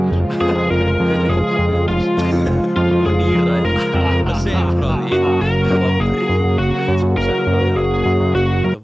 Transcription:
Already playing: F#2
0.11 F1 C#3 F3 G#3 F4
0.41 F2 G#4
0.56 F2
0.70 F1 A#4
1.00 F2
1.14 F2
1.29 F1 G#4
1.59 F2
1.73 F2
1.88 F1 F4
2.17 F2
2.32 F2
2.47 F1
2.76 F2 F4
2.91 F2
3.06 F1 G#4
3.35 F2
3.50 F2
3.65 F1 A#4
3.94 F2
4.09 F2
4.23 F1
4.53 F2
4.68 F2
4.82 F#1 F#3 A#3 F#4
5.12 F#2 F#4
5.27 F#2
5.41 F#1 A#4
5.70 F#2
5.85 F#2
6.00 F#1 G#4
6.29 F#2
6.44 F#2
6.58 F#1 F#4
6.88 F#2
7.03 F#2
7.17 F#1 A#4
7.47 F#2
7.61 F#2
7.76 F#1 G#4
8.06 F#2
8.20 F#2
8.35 F#1 F#4
8.64 F#2 A#4

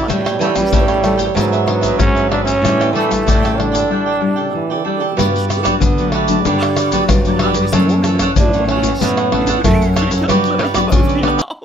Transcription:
0.04 A3 E4
0.08 A2 G3 C#4 E4 A4 C#5 G5, pandeiro, tamborim, shaker, surdo
0.25 A4 C#5 G5, pandeiro, tamborim, shaker
0.39 E3 G3 C#4 E4 A4 C#5 G5, pandeiro, shaker
0.56 G3 C#4 E4, muted cavaquinho stroke, pandeiro, tamborim, shaker, surdo
0.72 A2 E3 E4 A4 C#5 G5, pandeiro, shaker, surdo
0.88 A4 C#5 G5, pandeiro, tamborim, shaker
1.03 G3 A3 C#4 E4, pandeiro, tamborim, shaker
1.18 A4 C#5 G5, pandeiro, shaker, surdo
1.34 G#2 E3 F#3 B3 D4 G#4 B4 E5, pandeiro, tamborim, shaker, surdo
1.52 G#4 B4 E5, pandeiro, shaker
1.67 E3 B3 D4, muted cavaquinho stroke, pandeiro, tamborim
1.81 G#4 B4 E5, pandeiro, shaker, surdo
1.98 G#2 C#4, pandeiro, tamborim, shaker, surdo
2.15 G#4 B4 E5, pandeiro, shaker
2.29 E3 B3 D4 G#4 B4 E5, pandeiro, tamborim
2.45 C#4 G#4 B4 E5, pandeiro, shaker, surdo
2.63 A2 E3 G3 D4 E4 A4 D5 G5, pandeiro, tamborim, shaker, surdo
2.80 A4 D5 G5, pandeiro, tamborim, shaker
2.93 E3 G3 A3 D4 E4 A4 D5, pandeiro
2.97 G5
3.08 G3 D4 E4, muted cavaquinho stroke, pandeiro, tamborim, shaker, surdo
3.26 A2 D3 E3 D4 A4 D5 G5, pandeiro, shaker, surdo
3.43 A4 D5 G5, pandeiro, tamborim, shaker
3.57 G3 D4 E4, pandeiro, tamborim
3.72 A4 D5 G5, pandeiro, shaker, surdo
3.89 A2 G3 D4 E4 A4 D5 G5
4.06 A4 D5 G5
4.21 G3 D4 E4, muted cavaquinho stroke
4.36 A4 D5 G5
4.54 E3
4.70 A4 D5 G5
4.85 G3 D4 E4 A4 D5 G5
5.00 A4 D5 G5
5.17 G2 B3 D4 F#4 G4 B4 D5, pandeiro, tamborim, shaker, surdo
5.36 pandeiro, shaker
5.48 F#4 G4 B4 D5, pandeiro, tamborim, shaker
5.63 F#3 B3 D4 F#4 G4 B4 D5, pandeiro, tamborim, shaker, surdo
5.81 D3 B3, pandeiro, shaker, surdo
5.97 F#3 B3 D4 G4 B4 D5, pandeiro, shaker
6.12 A3 F#4 G4 B4 D5, pandeiro, tamborim
6.28 F#3 B3 D4, pandeiro, shaker, surdo
6.44 G2 D3 G3 B3 D4 F#4 G4 B4 D5, pandeiro, shaker, surdo
6.61 G4 B4 D5, pandeiro, tamborim, shaker
6.77 F#4 G4 B4 D5, pandeiro, tamborim, shaker
6.92 F#3 B3 D4 F#4 G4 B4 D5, pandeiro, shaker, surdo
7.08 G2 D3 F#3, pandeiro, tamborim, shaker, surdo
7.25 F#3 B3 D4 B4 D5, pandeiro, shaker, surdo
7.29 G4
7.39 F#4 G4 B4 D5, pandeiro, tamborim
7.54 G2 B4 D5, pandeiro, shaker
7.59 G4
7.73 F#2 E3 A3 C#4 D4 A4 C#5 F#5, pandeiro, tamborim, shaker, surdo
7.89 pandeiro, shaker
8.04 E3 A3 C#4 D4 A4 C#5 F#5, pandeiro, tamborim, shaker
8.19 D4 A4 C#5 F#5, pandeiro, tamborim, shaker, surdo
8.36 F#2 A2 D4, pandeiro, shaker, surdo
8.53 E3 A3 C#4 A4 C#5 F#5, pandeiro, shaker
8.68 C#4 A4 C#5 F#5, pandeiro, tamborim
8.82 E3 A3 C#4, pandeiro, shaker, surdo
9.00 F#2 A2 E3 A3 B3 C#4 D4 A4 C#5 F#5, pandeiro, shaker, surdo
9.17 A4 C#5 F#5, pandeiro, tamborim, shaker
9.31 E3 A3 C#4 D4 A4 C#5 F#5, pandeiro, tamborim, surdo
9.47 D4 A4 C#5 F#5, pandeiro, shaker, surdo
9.63 F#2 A3, pandeiro, tamborim, shaker, surdo
9.81 E3 A3 C#4 A4 C#5 F#5, pandeiro, shaker, surdo
9.96 D4 A4 C#5 F#5, pandeiro, tamborim, shaker
10.10 F#2 A4 C#5 F#5, pandeiro, shaker
10.28 G2 F#3 B3 D4 F#4 G4 B4 D5, pandeiro, tamborim, shaker, surdo
10.45 pandeiro, shaker
10.59 F#4 G4 B4 D5, pandeiro, tamborim
10.74 F#3 B3 D4 F#4 G4 B4 D5, pandeiro, tamborim, shaker, surdo
10.92 D3 C#4, pandeiro, shaker, surdo
11.07 G4 B4 D5, pandeiro, shaker
11.22 B3 D4 F#4 G4 B4 D5, pandeiro, tamborim

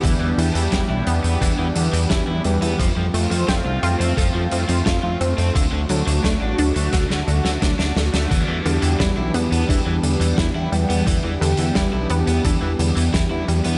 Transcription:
Already playing: E3 G3 B3 D4 G4
0.03 E2 D3 E3, kick, closed hi-hat
0.21 E2 E3
0.38 E2 E3, closed hi-hat
0.55 E2 E3, closed hi-hat
0.72 E2 G3 E4, kick, snare, closed hi-hat
0.90 B1 E4
1.07 E2 B3, closed hi-hat
1.24 E2 B3, closed hi-hat
1.41 E2 E3 D4, kick, closed hi-hat
1.59 E2 E3
1.76 E2 D3, closed hi-hat
1.93 E2 E3, closed hi-hat
2.10 E2 E3 E4, kick, snare, closed hi-hat
2.28 E2 E4
2.44 E2 G3, closed hi-hat
2.62 E2 B3, closed hi-hat
2.79 F2 F3 A3 C4 F4, kick, closed hi-hat
2.97 F2 F3
3.14 F2 A3, closed hi-hat
3.31 F2 F3, closed hi-hat
3.48 F2 C4 F4, kick, snare, closed hi-hat
3.66 C2 F4
3.83 F2 F4, closed hi-hat
4.00 F2 C4, closed hi-hat
4.17 F2 F3 A4, kick, closed hi-hat
4.34 F2 F3
4.51 F2 F3, closed hi-hat
4.69 F2 F3, closed hi-hat
4.86 F2 A3 F4, kick, snare, closed hi-hat
5.03 F2 F4
5.21 F2 C4, closed hi-hat
5.38 F2 C4, closed hi-hat
5.55 D2 D3 D4 F#4, kick, closed hi-hat
5.72 D2 D3
5.89 D2 F#3, closed hi-hat
6.07 D2 D3, closed hi-hat
6.24 D2 A3 D4, kick, snare, closed hi-hat
6.41 A1 D4
6.58 D2 D4, closed hi-hat
6.76 D2 A3, closed hi-hat
6.93 D2 D3 F#4, kick, snare, closed hi-hat
7.10 D2 D3, snare
7.28 D2 D3, closed hi-hat
7.45 D2 D3, snare, closed hi-hat
7.62 D2 F#3 D4, kick, snare, closed hi-hat
7.79 D2 D4, snare
7.96 D2 A3, snare, closed hi-hat
8.14 D2 A3, snare, closed hi-hat
8.31 E2 D3 E3 G3 B3 G4, kick, closed hi-hat, crash
8.48 E2 E3
8.65 E2 D3, closed hi-hat
8.82 E2 E3, closed hi-hat
9.00 E2 G3 E4, kick, snare, closed hi-hat
9.17 B1 E4
9.34 E2 B3, closed hi-hat
9.52 E2 B3, closed hi-hat
9.69 E2 E3 D4, kick, closed hi-hat
9.86 E2 E3
10.03 E2 D3, closed hi-hat
10.20 E2 E3, closed hi-hat
10.38 E2 E3 E4, kick, snare, closed hi-hat
10.55 E2 E4
10.72 E2 G3, closed hi-hat
10.89 E2 B3, closed hi-hat
11.07 E2 D3 E3, kick, closed hi-hat
11.24 E2 E3
11.41 E2 D3, closed hi-hat
11.57 E2 E3, closed hi-hat
11.75 E2 G3 E4, kick, snare, closed hi-hat
11.93 B1 E4
12.10 E2 B3, closed hi-hat
12.27 E2 B3, closed hi-hat
12.45 E2 E3 D4, kick, closed hi-hat
12.62 E2 E3
12.79 E2 D3, closed hi-hat
12.97 E2 E3, closed hi-hat
13.14 E2 E3 E4, kick, snare, closed hi-hat
13.31 E2 E4
13.48 E2 G3, closed hi-hat
13.64 E2 B3, closed hi-hat

